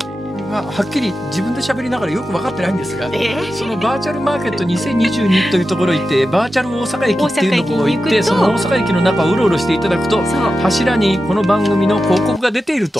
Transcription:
Already playing: G#1 D#3 C4 G#4
0.33 A#4
0.81 D#3 D#4 G#4 C5
1.54 F4
1.79 G1 D#3 G4 A#4 D#5
2.76 A#4
3.23 D#4
3.48 G4
3.71 G#1 G#3 F4 G#4 C5
4.20 A#4
4.66 G#3 D#4 C5
5.39 D4
5.64 G#3 C4 C5 D#5
6.60 G#3 C4 C5 D5
7.09 C5
7.56 A#1 G#3 D4 A#4
8.28 D#4
8.52 G4
8.75 F4
8.99 G4
9.47 D#2 G3 F4 A#4
10.43 C5
10.91 A#4
11.14 D4
11.38 G#1 G#3 D#4 C5
11.87 D5

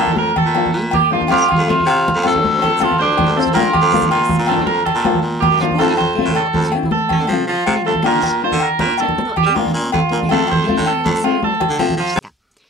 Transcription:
Already playing: A#2 D4
0.00 F3 A#3 D4 F4 A4
0.07 low conga
0.16 F2 A#4, high conga
0.36 A4, low conga, low agogo
0.45 A#2
0.55 F3 A#3 D4 F4, low agogo
0.66 low conga
0.73 A#2
0.91 G4, high conga, low conga, low agogo
1.10 F3 A#3 D4 F4, low conga
1.21 low conga
1.28 F2 A3 C4 F4 G4, high conga, low conga, low agogo
1.48 F4, low conga, low agogo
1.58 F2
1.67 A3 C4 F4, high conga
1.80 low conga
1.86 C3 F4, low agogo
1.99 low conga
2.08 high conga, low conga
2.15 F2, low conga
2.23 A3 C4 F4 A4, low agogo
2.35 low conga
2.42 D2, high conga
2.62 A4, low conga, low agogo
2.70 F2
2.79 A3 C4 F4 A4, high conga, low conga, low agogo
2.84 F4
2.91 low conga
2.98 D2 D4 C5
3.18 high conga, low conga, low agogo
3.26 D2
3.36 A3 C4 F4 A4, low conga
3.47 low conga
3.54 A#2 F3 A#3 D4 F4 A#4, high conga, low conga, low agogo
3.59 F4
3.66 low conga
3.73 G4, low conga, low agogo
3.82 F2
3.92 F3 A#3 D4 F4, high conga
4.02 low conga
4.11 A#2 F4, low agogo
4.29 high conga, low conga
4.39 A#2
4.47 F3 A#3 A4, low agogo
4.51 D4 F4
4.58 low conga
4.66 F2 A#4, high conga
4.78 low conga
4.85 A4, low conga, low agogo
4.95 A#2
5.05 F3 A#3 D4 F4, high conga, low agogo
5.14 low conga
5.22 A#2
5.40 G4, high conga, low conga, low agogo
5.50 F#2
5.60 F3 A#3 D4 F4
5.71 low conga
5.78 F2 A3 C4 F4 A4, high conga, low agogo
5.97 C5, low conga, low agogo
6.10 low conga
6.15 A3 C4 F4, high conga, low conga
6.26 A2, low conga
6.35 A4, low agogo
6.54 F2, high conga, low conga
6.72 A3 C4 F4, low agogo
6.83 low conga
6.91 A4, high conga
7.09 low conga, low agogo
7.20 D3
7.27 F3 A3, high conga, low agogo
7.31 C4 F4
7.47 F3 F4, low conga
7.66 C3, high conga, low agogo
7.85 F2 A3 C4 F4 A4
7.95 low conga
8.03 A#2 A#3 D4 F4 A#4, high conga, low agogo
8.22 low conga, low agogo
8.34 low conga
8.42 A#3 D4 F4 C5, low conga
8.52 D3, low conga
8.60 A#4, low agogo
8.79 A#2 A#4, high conga, low conga
8.98 A#3 D4 A4, low agogo
9.02 muted nylon-string guitar stroke
9.08 low conga
9.18 high conga
9.36 G4, low conga, low agogo
9.46 G3, low conga
9.54 A#2 A#3 D4, muted clean electric guitar stroke, high conga, low agogo
9.59 F4
9.66 low conga
9.74 A#2, low conga
9.92 F2 F4, high conga, low conga, low agogo
10.10 A#2 A#3 D4
10.22 low conga
10.29 F2 A3 C4 F4 A4, high conga, low agogo
10.48 C5, low agogo
10.52 low conga
10.66 A3 C4 F4, high conga, low conga
10.78 A2, low conga
10.86 A4, low agogo
11.05 F2, high conga, low conga
11.23 A3 C4 F4, low agogo
11.43 A4, high conga
11.60 low conga, low agogo
11.70 D3, low conga
11.78 F3 A3 C4 F4, high conga, low agogo
11.89 low conga
11.97 F3 F4, low conga
12.16 C3

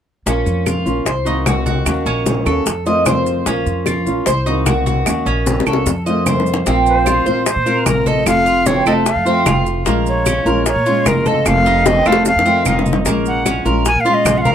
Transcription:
0.26 A#1 F3 A#3 C#4 F4, high bongo, high conga, maracas
0.46 F2, high conga, maracas
0.66 F4, high bongo, high conga, claves, maracas
0.86 A#1 A#3 C#4 F4, high conga, maracas
1.05 C2 C5, muted nylon-string guitar stroke, high bongo, high conga, maracas
1.25 D#3 A#3 C4 D#4 F#4, high conga, maracas
1.45 D#3 A#3 C4 F#4, high bongo, low bongo, high conga, claves, maracas
1.66 F#4, high conga, maracas
1.85 D#2 D#3 A#3 C#4 F#4, high bongo, high conga, claves, maracas
2.06 A#1 C#4, high conga, maracas
2.26 high bongo, high conga, maracas
2.45 D#2 A#3 C#4 F#4 A4, high bongo, high conga, claves, maracas
2.66 F2, muted nylon-string guitar stroke, high bongo, high conga, maracas
2.86 D#3 A3 C4 F4 D#5, high bongo, high conga, maracas
3.06 D#3 A3 C4 F4 C5, high bongo, low bongo, high conga, claves, maracas
3.26 high bongo, maracas
3.46 A#1 F3 A#3 C#4 F4, high bongo, high conga, maracas
3.66 F2, high conga, maracas
3.86 F4, high bongo, high conga, claves, maracas
4.06 A#1 A#3 C#4 F4, high conga, maracas
4.26 C2 C5, muted nylon-string guitar stroke, high bongo, high conga, maracas
4.46 D#3 A#3 C4 D#4 F#4, high conga, maracas
4.66 D#3 A#3 C4 F#4, high bongo, low bongo, high conga, claves, maracas
4.86 F#4, high conga, maracas
5.06 D#2 D#3 A#3 C#4 F#4, high bongo, claves, maracas
5.26 A#1 C#4, high conga, maracas
5.46 high bongo, high conga, maracas
5.60 high bongo
5.66 C2 A#3 C#4 F#4 A4, high conga, claves, maracas
5.73 high bongo
5.86 F2, muted nylon-string guitar stroke, high bongo, high conga, maracas
6.06 D#3 A3 C4 F4 D#5, high conga, maracas
6.26 D#3 A3 C4 F4 C5, low bongo, high conga, claves, maracas
6.40 low bongo
6.46 maracas
6.54 low bongo
6.66 A#1 F3 A#3 C4 F4, high bongo, high conga, maracas
6.86 C5, high conga, maracas
7.06 F4, high bongo, high conga, claves, maracas
7.26 A#1 A#3 C4 F4 C5, high conga, maracas
7.46 C5, muted nylon-string guitar stroke, high bongo, high conga, maracas
7.56 A#2
7.66 A#3 C4 F4 A#4, high conga, maracas
7.86 A#1 F3 A#3 C4 F4 A#4, high bongo, low bongo, high conga, claves, maracas
8.06 A4 D#5, high conga, maracas
8.26 F1 C3 F3 A3 C4 F4 F5, high bongo, high conga, claves, maracas
8.46 F4, high conga, maracas
8.66 C4 C#5, high bongo, high conga, maracas
8.86 F1 F3 A3 C4 F4 D#5, high bongo, high conga, claves, maracas
9.06 F5, muted nylon-string guitar stroke, high bongo, high conga, maracas
9.16 F2
9.25 F3 A3 C4 F4, high bongo, high conga, maracas
9.45 F1 F3 A3 C4 F4, high bongo, low bongo, high conga, claves, maracas
9.66 high bongo, maracas
9.85 A#1 F3 G#3 A#3 C#4 F4, high bongo, high conga, maracas
10.06 C#5, high conga, maracas
10.26 C#4, high bongo, high conga, claves, maracas
10.45 A#1 G#3 C#4 F4 A#4, high conga, maracas
10.66 C#5, muted nylon-string guitar stroke, high bongo, high conga, maracas
10.76 A#2
10.86 G#3 C#4 F4, high conga, maracas
11.06 F#1 F3 G#3 C#4 F4 A#4, high bongo, low bongo, high conga, claves, maracas
11.26 A4 D#5, high conga, maracas
11.46 F1 C3 D#3 A3 C4 F4 F5, high bongo, high conga, claves, maracas
11.66 D#4, high conga, maracas
11.86 C4 D#5, high bongo, high conga, maracas
12.05 F1 D#3 A3 C4 F4 F5, high conga, claves, maracas
12.12 high bongo
12.25 F5, muted nylon-string guitar stroke, high bongo, high conga, maracas
12.36 F2, low bongo
12.45 D#3 A3 C4 F4, high conga, maracas
12.65 F1 D#3 A3 C4 D#4 F4, low bongo, high conga, claves, maracas
12.79 low bongo
12.86 high conga, maracas
12.93 low bongo
13.05 A#1 F3 G#3 A#3 C#4, high bongo, high conga, maracas
13.26 F#5, high conga, maracas
13.46 C#4, high bongo, high conga, claves, maracas
13.65 A#1 G#3 C#4 F4 A#4, high conga, maracas
13.85 G#5, muted nylon-string guitar stroke, high bongo, high conga, maracas
13.95 A#2
14.00 F5
14.05 G#3 C#4 F4, high conga, maracas
14.14 D#5
14.25 A#1 F3 G#3 C#4 F4, high bongo, low bongo, high conga, claves, maracas
14.38 F5 F#5
14.45 A#4, high conga, maracas

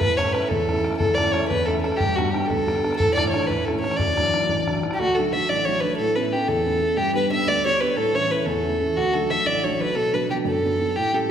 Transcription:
0.00 A2 B4, bodhran
0.17 A3 C#4 E4 C#5, bodhran
0.33 A3 C#4 E4 B4, bodhran
0.48 E2 A4, bodhran
0.69 A3 C#4 E4, bodhran
0.84 A3 C#4 E4, bodhran
0.93 bodhran
0.97 E2 A4, bodhran
1.15 D5, bodhran
1.19 A3 C#4 E4
1.32 A3 C#4 E4 C#5, bodhran
1.48 E2 B4, bodhran
1.66 A3 C#4 E4 A4, bodhran
1.82 A3 C#4 A4, bodhran
1.92 bodhran
1.97 G4, bodhran
2.02 G2
2.16 G3 B3 D4 F#4, bodhran
2.31 G3 B3 D4 G4, bodhran
2.46 D2 A4, bodhran
2.67 G3 B3 D4, bodhran
2.84 G3 B3 D4, bodhran
2.93 A4, bodhran
3.00 A2, bodhran
3.14 E3 D5, bodhran
3.19 A3 D4
3.29 C#5
3.34 E3 A3 D4, bodhran
3.47 B4, bodhran
3.51 A2
3.65 E3 A3 A4, bodhran
3.69 C#4
3.80 E3 A3 C#5, bodhran
3.85 C#4
3.91 bodhran
3.96 D2 D5, bodhran
4.16 E3 F#3 D4, bodhran
4.34 E3 F#3 D4, bodhran
4.49 A1, bodhran
4.67 E3 F#3 D4, bodhran
4.83 E3 F#3 D4, bodhran
4.91 G4, bodhran
4.99 D2 F#4
5.15 F#3 A3 D4 A4
5.33 F#3 A3 D4 E5
5.49 A1 D5
5.65 F#3 A3 D4 C#5
5.81 F#3 A3 D4 B4
5.97 A2 A4
6.15 A3 B3 C#4 B4
6.32 A3 B3 C#4 G4
6.48 E2 A4
6.64 A3 B3 C#4
6.80 A3 B3 C#4
6.97 G2 G4
7.14 G3 B3 D4 B4
7.30 G3 B3 D4 E5
7.46 D2 D5
7.65 G3 B3 D4 C#5
7.80 G3 B3 D4 B4
7.96 A2 A4
8.13 E3 A3 C#4 C#5
8.30 E3 A3 C#4 B4
8.46 E2 A4
8.64 E3 A3 C#4
8.80 E3 A3 C#4
8.96 D2 F#4
9.13 F#3 A3 D4 A4
9.30 F#3 A3 D4 E5
9.46 A1 D5
9.63 F#3 A3 D4 C#5
9.79 F#3 A3 D4 B4
9.95 B2 A4
10.13 F#3 B3 D4 B4
10.29 F#3 B3 D4 G4
10.45 F#2 A4
10.63 F#3 B3 D4
10.78 F#3 B3 D4
10.96 A2 G4
11.13 G3 A3 C#4 A4

